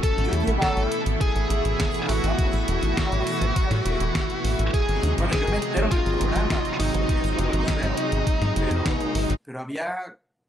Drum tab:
HH |xxxxxxxxxxxxxxox|xxxxxxxxxxxxxxox|xxxxxxxxxxxxxxox|xxxxxxxxxxxxxxox|
SD |----o-------o---|----o----o--o---|----o-------o---|----o----o--o---|
BD |o---o---o---o---|o---o---o---o---|o---o---o---o---|o---o---o---o---|